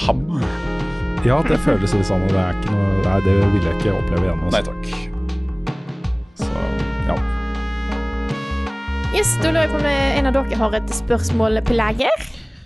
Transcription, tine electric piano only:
X:1
M:4/4
L:1/16
Q:"Swing 16ths" 1/4=80
K:Fm
V:1 name="Tine electric piano"
[F,A,E]2 [F,EA] [F,EA]6- [F,EA] [F,EA]6- | [F,EA]2 [F,EA] [F,EA]12- [F,EA] | z2 [A,DB] [A,DB]6- [A,DB] [A,DB]6- | [A,DB]2 [A,DB] [A,DB]12- [A,DB] |]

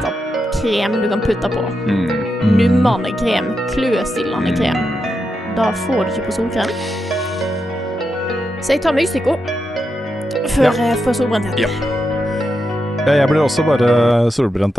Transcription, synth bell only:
X:1
M:4/4
L:1/16
Q:1/4=102
K:B
V:1 name="Synth bell"
d2 c4 B2 A2 A4 B2- | B8 B4 A3 z | f2 e4 d2 c6 z2 | d2 c4 B2 A4 z4 |
d2 c4 B2 A2 G4 B2 | c4 B4 d2 c2 d2 B2 |]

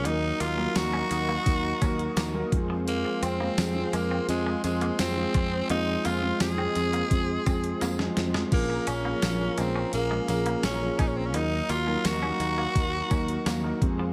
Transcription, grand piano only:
X:1
M:4/4
L:1/16
Q:1/4=85
K:Ebdor
V:1 name="Grand piano"
[G,B,EB]2 z [G,B,EB] z [G,B,EB]2 z [G,B,EB] z [G,B,EB]2 z [G,B,EB] [F,A,CA]2- | [F,A,CA]2 z [F,A,CA] z [F,A,CA]2 z [F,A,CA] z [F,A,CA]2 z [F,A,CA]2 z | [F,A,CA]2 z [F,A,CA] z [F,A,CA]2 z [F,A,CA] z [F,A,CA]2 z [F,A,CA]2 z | [F,B,DA]2 z [F,B,DA] z [F,B,DB]2 z [F,B,DA] z [F,B,DA]2 z [F,B,DA]2 z |
[G,B,EB]2 z [G,B,EB] z [G,B,EB]2 z [G,B,EB] z [G,B,EB]2 z [G,B,EB] [F,A,C=GA]2 |]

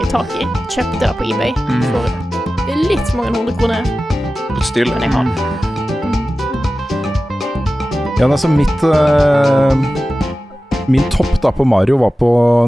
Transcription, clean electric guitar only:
X:1
M:4/4
L:1/16
Q:"Swing 16ths" 1/4=118
K:Flyd
V:1 name="Clean electric guitar"
z G A B A G A2 G A B2 A2 G A- | A z B c B c2 d2 c z2 A2 G A | z G A B A z A2 G A B2 A2 G A- | A z B c B c2 d2 c c2 A2 G B |
z G A B A G A2 G A B2 A2 G A | [FAc]2 z2 [FAc]2 [FAc]2 [FAc]2 z6 |]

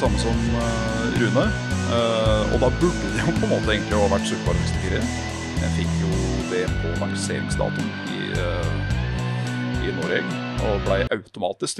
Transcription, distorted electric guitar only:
X:1
M:4/4
L:1/8
Q:1/4=108
K:G
V:1 name="Distorted electric guitar" clef=bass
[B,,F,B,]2 [B,,F,B,]2 [B,,F,B,] [F,B,] [B,,F,B,]2 | [A,,E,A,]2 [A,,E,A,]2 [A,,E,A,] [E,A,] [A,,E,A,]2 | [E,,B,,E,]2 [E,,B,,E,]2 [E,,B,,E,] [B,,E,] [E,,B,,E,]2 | [G,,D,G,]2 [G,,D,G,]2 [G,,D,G,] [D,G,] [G,,D,G,]2 |
[B,,F,B,]2 [B,,F,B,]2 [B,,F,B,] [F,B,] [B,,F,B,]2 |]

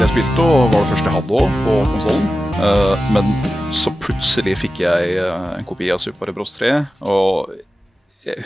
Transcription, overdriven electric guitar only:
X:1
M:4/4
L:1/8
Q:"Swing" 1/4=88
K:Bblyd
V:1 name="Overdriven electric guitar" clef=bass
C,2 _E, z C, E,2 F, | C,2 _E, z C, E,2 F, | C,2 _E, z C, E, B,, C, |]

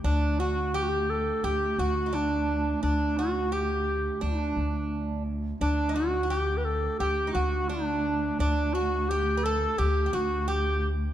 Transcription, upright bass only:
X:1
M:4/4
L:1/8
Q:1/4=86
K:none
V:1 name="Upright bass" clef=bass
D,,4 D,, D,,3 | D,,4 D,, D,,3 | D,,4 D,, D,,3 | D,,4 D,, D,,3 |]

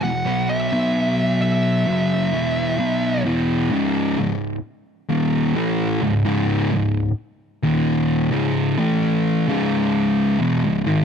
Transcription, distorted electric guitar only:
X:1
M:4/4
L:1/16
Q:1/4=65
K:E
V:1 name="Distorted electric guitar" clef=bass
[E,,B,,] [B,,F,B,]2 [B,,F,B,]4- [B,,F,B,] [F,,C,F,]2 [E,,B,,E,]2 [B,,F,B,]2 [E,,B,,E,]2 | [K:C#m] [C,,G,,C,]2 [C,,G,,]2 z2 [D,,^A,,D,]2 [=A,,E,A,]2 [C,,G,,] [C,,G,,C,]2 [C,,G,,]2 z | z [D,,^A,,D,]3 [C,,G,,C,]2 [=A,,E,A,]3 [C,,G,,C,]4 [E,,B,,] [C,,G,,] [G,,D,] |]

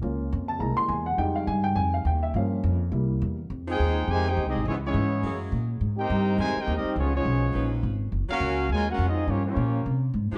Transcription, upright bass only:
X:1
M:4/4
L:1/8
Q:"Swing" 1/4=208
K:Fm
V:1 name="Upright bass" clef=bass
D,,2 F,,2 C,, z =E,,2 | F,,2 G,,2 F,,2 E,,2 | G,,2 F,,2 C,,2 =E,,2 | F,,2 E,,2 F,,2 (3E,, C,, A,,, |
D,,2 A,,2 _G,,2 B,,2 | A,,2 G,,2 F,, z E,, z | D,,2 _C,,2 B,,,2 A,,,2 | _G,,, z D,,2 E,,2 F,,2 |
G,,2 B,,2 C,2 A,, z |]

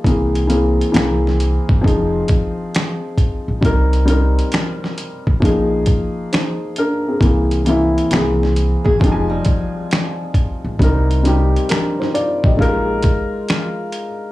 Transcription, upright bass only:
X:1
M:4/4
L:1/16
Q:"Swing 16ths" 1/4=67
K:Cm
V:1 name="Upright bass" clef=bass
C,,4 C,,3 ^G,,, F,,,2 z4 z B,,, | C,,4 z3 B,,, B,,,2 z6 | C,,4 C,,3 ^G,,, F,,,2 z4 z B,,, | C,,4 z3 B,,, B,,,2 z6 |]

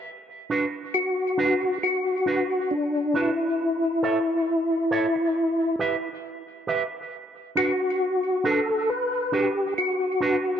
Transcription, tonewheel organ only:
X:1
M:4/4
L:1/8
Q:"Swing 16ths" 1/4=68
K:Bm
V:1 name="Tonewheel organ"
z2 F2 F2 D E- | E4- E z3 | z F2 A B G F2 |]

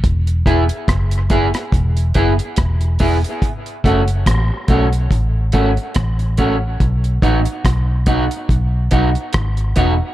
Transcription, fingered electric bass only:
X:1
M:4/4
L:1/16
Q:"Swing 16ths" 1/4=71
K:F#dor
V:1 name="Fingered electric bass" clef=bass
E,,,2 E,,, z F,,,3 z E,,,2 F,,, z E,,,2 E,,, z | z2 F,,,2 A,,, z B,,,2 A,,,2 G,,, z A,,,4 | B,,,2 A,,, z B,,,3 z B,,,2 B,,, z G,,,2 E,,, z |]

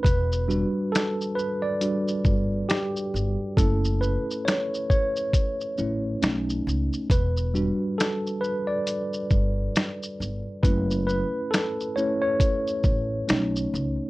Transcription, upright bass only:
X:1
M:4/4
L:1/16
Q:"Swing 16ths" 1/4=68
K:Edor
V:1 name="Upright bass" clef=bass
E,,,3 z6 z G,,,2 z2 G,,, z | F,,,3 z6 z A,,,2 B,,,2 C,, z | E,,,3 z6 z G,,,2 z2 G,,, z | F,,,3 z6 z A,,,2 B,,,2 C,, z |]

